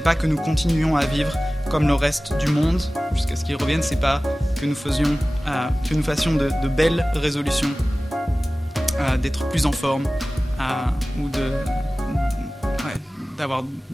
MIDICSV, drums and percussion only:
0, 0, Header, 1, 2, 480
1, 0, Start_track
1, 0, Tempo, 645161
1, 36, Time_signature, 4, 2, 24, 8
1, 9647, End_track
2, 0, Start_track
2, 0, Title_t, "Drums"
2, 37, Note_on_c, 9, 36, 125
2, 37, Note_on_c, 9, 42, 62
2, 111, Note_off_c, 9, 36, 0
2, 111, Note_off_c, 9, 42, 0
2, 276, Note_on_c, 9, 42, 58
2, 351, Note_off_c, 9, 42, 0
2, 396, Note_on_c, 9, 36, 100
2, 471, Note_off_c, 9, 36, 0
2, 515, Note_on_c, 9, 38, 67
2, 516, Note_on_c, 9, 42, 81
2, 589, Note_off_c, 9, 38, 0
2, 591, Note_off_c, 9, 42, 0
2, 756, Note_on_c, 9, 38, 123
2, 757, Note_on_c, 9, 42, 55
2, 758, Note_on_c, 9, 39, 99
2, 831, Note_off_c, 9, 38, 0
2, 832, Note_off_c, 9, 39, 0
2, 832, Note_off_c, 9, 42, 0
2, 996, Note_on_c, 9, 42, 87
2, 1071, Note_off_c, 9, 42, 0
2, 1237, Note_on_c, 9, 42, 53
2, 1312, Note_off_c, 9, 42, 0
2, 1357, Note_on_c, 9, 36, 94
2, 1431, Note_off_c, 9, 36, 0
2, 1474, Note_on_c, 9, 42, 73
2, 1549, Note_off_c, 9, 42, 0
2, 1716, Note_on_c, 9, 42, 58
2, 1791, Note_off_c, 9, 42, 0
2, 1835, Note_on_c, 9, 38, 117
2, 1836, Note_on_c, 9, 39, 94
2, 1909, Note_off_c, 9, 38, 0
2, 1911, Note_off_c, 9, 39, 0
2, 1956, Note_on_c, 9, 36, 116
2, 1956, Note_on_c, 9, 42, 61
2, 2031, Note_off_c, 9, 36, 0
2, 2031, Note_off_c, 9, 42, 0
2, 2196, Note_on_c, 9, 42, 58
2, 2270, Note_off_c, 9, 42, 0
2, 2316, Note_on_c, 9, 36, 102
2, 2390, Note_off_c, 9, 36, 0
2, 2436, Note_on_c, 9, 42, 81
2, 2510, Note_off_c, 9, 42, 0
2, 2676, Note_on_c, 9, 38, 125
2, 2677, Note_on_c, 9, 42, 54
2, 2678, Note_on_c, 9, 39, 98
2, 2751, Note_off_c, 9, 38, 0
2, 2752, Note_off_c, 9, 39, 0
2, 2752, Note_off_c, 9, 42, 0
2, 2916, Note_on_c, 9, 42, 83
2, 2917, Note_on_c, 9, 36, 96
2, 2990, Note_off_c, 9, 42, 0
2, 2991, Note_off_c, 9, 36, 0
2, 3157, Note_on_c, 9, 42, 55
2, 3232, Note_off_c, 9, 42, 0
2, 3277, Note_on_c, 9, 36, 95
2, 3351, Note_off_c, 9, 36, 0
2, 3394, Note_on_c, 9, 42, 73
2, 3396, Note_on_c, 9, 38, 77
2, 3469, Note_off_c, 9, 42, 0
2, 3471, Note_off_c, 9, 38, 0
2, 3636, Note_on_c, 9, 36, 109
2, 3636, Note_on_c, 9, 42, 58
2, 3710, Note_off_c, 9, 36, 0
2, 3710, Note_off_c, 9, 42, 0
2, 3755, Note_on_c, 9, 38, 119
2, 3756, Note_on_c, 9, 39, 93
2, 3829, Note_off_c, 9, 38, 0
2, 3831, Note_off_c, 9, 39, 0
2, 3876, Note_on_c, 9, 36, 122
2, 3876, Note_on_c, 9, 42, 64
2, 3950, Note_off_c, 9, 42, 0
2, 3951, Note_off_c, 9, 36, 0
2, 4115, Note_on_c, 9, 42, 57
2, 4190, Note_off_c, 9, 42, 0
2, 4236, Note_on_c, 9, 36, 98
2, 4310, Note_off_c, 9, 36, 0
2, 4354, Note_on_c, 9, 38, 69
2, 4356, Note_on_c, 9, 42, 81
2, 4429, Note_off_c, 9, 38, 0
2, 4430, Note_off_c, 9, 42, 0
2, 4597, Note_on_c, 9, 38, 123
2, 4598, Note_on_c, 9, 39, 98
2, 4598, Note_on_c, 9, 42, 53
2, 4671, Note_off_c, 9, 38, 0
2, 4672, Note_off_c, 9, 39, 0
2, 4672, Note_off_c, 9, 42, 0
2, 4836, Note_on_c, 9, 42, 84
2, 4911, Note_off_c, 9, 42, 0
2, 5078, Note_on_c, 9, 42, 57
2, 5152, Note_off_c, 9, 42, 0
2, 5197, Note_on_c, 9, 36, 96
2, 5271, Note_off_c, 9, 36, 0
2, 5314, Note_on_c, 9, 42, 77
2, 5389, Note_off_c, 9, 42, 0
2, 5556, Note_on_c, 9, 42, 60
2, 5631, Note_off_c, 9, 42, 0
2, 5675, Note_on_c, 9, 38, 118
2, 5676, Note_on_c, 9, 39, 90
2, 5749, Note_off_c, 9, 38, 0
2, 5750, Note_off_c, 9, 39, 0
2, 5797, Note_on_c, 9, 36, 125
2, 5797, Note_on_c, 9, 42, 59
2, 5871, Note_off_c, 9, 36, 0
2, 5871, Note_off_c, 9, 42, 0
2, 6036, Note_on_c, 9, 42, 57
2, 6110, Note_off_c, 9, 42, 0
2, 6156, Note_on_c, 9, 36, 100
2, 6230, Note_off_c, 9, 36, 0
2, 6276, Note_on_c, 9, 42, 80
2, 6350, Note_off_c, 9, 42, 0
2, 6516, Note_on_c, 9, 38, 123
2, 6517, Note_on_c, 9, 42, 53
2, 6518, Note_on_c, 9, 39, 94
2, 6591, Note_off_c, 9, 38, 0
2, 6592, Note_off_c, 9, 39, 0
2, 6592, Note_off_c, 9, 42, 0
2, 6756, Note_on_c, 9, 36, 99
2, 6756, Note_on_c, 9, 42, 84
2, 6830, Note_off_c, 9, 42, 0
2, 6831, Note_off_c, 9, 36, 0
2, 6997, Note_on_c, 9, 42, 55
2, 7072, Note_off_c, 9, 42, 0
2, 7116, Note_on_c, 9, 36, 100
2, 7191, Note_off_c, 9, 36, 0
2, 7235, Note_on_c, 9, 42, 78
2, 7237, Note_on_c, 9, 37, 106
2, 7237, Note_on_c, 9, 38, 74
2, 7309, Note_off_c, 9, 42, 0
2, 7311, Note_off_c, 9, 37, 0
2, 7311, Note_off_c, 9, 38, 0
2, 7476, Note_on_c, 9, 36, 101
2, 7476, Note_on_c, 9, 42, 59
2, 7550, Note_off_c, 9, 36, 0
2, 7550, Note_off_c, 9, 42, 0
2, 7595, Note_on_c, 9, 38, 115
2, 7596, Note_on_c, 9, 39, 91
2, 7669, Note_off_c, 9, 38, 0
2, 7671, Note_off_c, 9, 39, 0
2, 7716, Note_on_c, 9, 36, 119
2, 7716, Note_on_c, 9, 42, 61
2, 7791, Note_off_c, 9, 36, 0
2, 7791, Note_off_c, 9, 42, 0
2, 7956, Note_on_c, 9, 42, 60
2, 8030, Note_off_c, 9, 42, 0
2, 8076, Note_on_c, 9, 36, 100
2, 8150, Note_off_c, 9, 36, 0
2, 8194, Note_on_c, 9, 38, 70
2, 8195, Note_on_c, 9, 42, 82
2, 8268, Note_off_c, 9, 38, 0
2, 8270, Note_off_c, 9, 42, 0
2, 8436, Note_on_c, 9, 38, 119
2, 8437, Note_on_c, 9, 42, 55
2, 8438, Note_on_c, 9, 39, 100
2, 8511, Note_off_c, 9, 38, 0
2, 8512, Note_off_c, 9, 39, 0
2, 8512, Note_off_c, 9, 42, 0
2, 8676, Note_on_c, 9, 42, 88
2, 8751, Note_off_c, 9, 42, 0
2, 8918, Note_on_c, 9, 42, 58
2, 8993, Note_off_c, 9, 42, 0
2, 9037, Note_on_c, 9, 36, 99
2, 9111, Note_off_c, 9, 36, 0
2, 9155, Note_on_c, 9, 42, 77
2, 9229, Note_off_c, 9, 42, 0
2, 9396, Note_on_c, 9, 42, 57
2, 9470, Note_off_c, 9, 42, 0
2, 9515, Note_on_c, 9, 38, 119
2, 9516, Note_on_c, 9, 39, 95
2, 9589, Note_off_c, 9, 38, 0
2, 9591, Note_off_c, 9, 39, 0
2, 9647, End_track
0, 0, End_of_file